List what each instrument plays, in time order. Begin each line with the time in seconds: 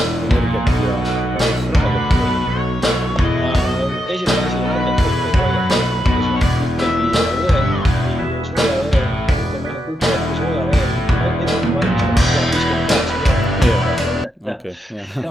Already playing: fingered electric bass E1, overdriven electric guitar E2
0.30 fingered electric bass A#1, overdriven electric guitar A#2, kick
0.65 fingered electric bass B1, overdriven electric guitar B2, tonewheel organ F#4 A4 C#5 D#5, kick, open hi-hat
1.02 tonewheel organ F#4 A4 C#5 D#5, snare
1.36 fingered electric bass B1, overdriven electric guitar B2, tonewheel organ F#4 A4 C#5 F#5, snare, open hi-hat
1.72 fingered electric bass D2, overdriven electric guitar D3, tonewheel organ F#4 A4 C#5 D#5, lead electric guitar B4, kick
2.10 fingered electric bass B1, overdriven electric guitar B2, tonewheel organ F#4 A4 C#5 F#5, kick, open hi-hat
2.47 fingered electric bass B1, overdriven electric guitar B2, tonewheel organ F#4 A4 C#5 F#5, lead electric guitar C#5
2.82 fingered electric bass B1, overdriven electric guitar B2, tonewheel organ F#4 A4 C#5 F#5, snare, open hi-hat
3.18 fingered electric bass E2, overdriven electric guitar E3, tonewheel organ F#4 A4 C#5 D#5, kick
3.25 lead electric guitar D#5
3.53 fingered electric bass B1, overdriven electric guitar B2, tonewheel organ F#4 A4 C#5 D#5, kick, open hi-hat
3.59 lead electric guitar D#5
3.89 tonewheel organ F#4 A4 C#5 D#5
4.25 fingered electric bass B1, overdriven electric guitar B2, tonewheel organ F#4 A4 C#5 D#5, snare, open hi-hat
4.32 lead electric guitar D#5
4.62 tonewheel organ F#4 A4 C#5 D#5, lead electric guitar B4
4.98 fingered electric bass E2, overdriven electric guitar E3, tonewheel organ F#4 A4 C#5 D#5, kick, open hi-hat
5.33 fingered electric bass F#2, overdriven electric guitar F#3, tonewheel organ F#4 A4 C#5 F#5, kick
5.69 fingered electric bass B1, overdriven electric guitar B2, tonewheel organ F#4 A4 C#5 F#5, snare, open hi-hat
6.06 fingered electric bass B1, overdriven electric guitar B2, tonewheel organ F#4 A4 C#5 D#5, kick
6.36 lead electric guitar C#5
6.40 fingered electric bass E1, overdriven electric guitar E2, tonewheel organ F#4 G#4 B4 D5, lead electric guitar D5, kick, open hi-hat
6.77 tonewheel organ F#4 G#4 B4 D5, lead electric guitar E5, snare
7.13 fingered electric bass E1, overdriven electric guitar E2, tonewheel organ F#4 G#4 B4 D5, snare, open hi-hat
7.49 fingered electric bass G1, overdriven electric guitar G2, tonewheel organ F#4 G#4 B4 D5, kick
7.83 fingered electric bass E1, overdriven electric guitar E2, tonewheel organ F#4 G#4 B4 D5, kick, open hi-hat
8.19 fingered electric bass E1, overdriven electric guitar E2, tonewheel organ F#4 G#4 B4 E5
8.55 fingered electric bass E1, overdriven electric guitar E2, tonewheel organ F#4 G#4 B4 C#5, snare, open hi-hat
8.91 fingered electric bass A1, overdriven electric guitar A2, tonewheel organ F#4 G#4 B4 D5, kick
9.28 fingered electric bass E1, overdriven electric guitar E2, tonewheel organ F#4 G#4 B4 D5, kick, open hi-hat
9.65 tonewheel organ F#4 G#4 B4 D5
10.01 fingered electric bass E1, overdriven electric guitar E2, tonewheel organ F#4 G#4 B4 D5, snare, open hi-hat
10.36 tonewheel organ F#4 G#4 B4 D5
10.70 fingered electric bass A1, overdriven electric guitar A2, tonewheel organ F#4 G#4 B4 D5, kick, open hi-hat
11.09 fingered electric bass E1, overdriven electric guitar E2, tonewheel organ F#4 G#4 B4 D5, kick
11.42 tonewheel organ F#4 G#4 B4 D5 G#5
11.46 snare
11.63 high tom
11.80 fingered electric bass A#1, overdriven electric guitar A#2, tonewheel organ F#4 G#4 B4 D5 E5, mid tom
11.99 floor tom
12.14 fingered electric bass E1, tonewheel organ F#4 G#4 B4 D5, kick, crash
12.18 overdriven electric guitar E2
12.51 tonewheel organ F#4 G#4 B4 C#5, lead electric guitar B4, ride
12.73 lead electric guitar E4
12.88 fingered electric bass E1, overdriven electric guitar E2, lead electric guitar D4, tonewheel organ F#4 G#4 B4 D5, snare, ride
13.09 lead electric guitar B4
13.25 fingered electric bass G1, overdriven electric guitar G2, tonewheel organ F#4 G#4 B4 D5, kick, ride
13.29 lead electric guitar E4
13.47 lead electric guitar D4
13.59 fingered electric bass E1, overdriven electric guitar E2, tonewheel organ F#4 G#4 B4 D5, kick, ride
13.65 lead electric guitar B4
13.82 lead electric guitar E4
13.96 fingered electric bass E1, overdriven electric guitar E2, tonewheel organ F#4 G#4 B4 D5, ride
14.00 lead electric guitar D4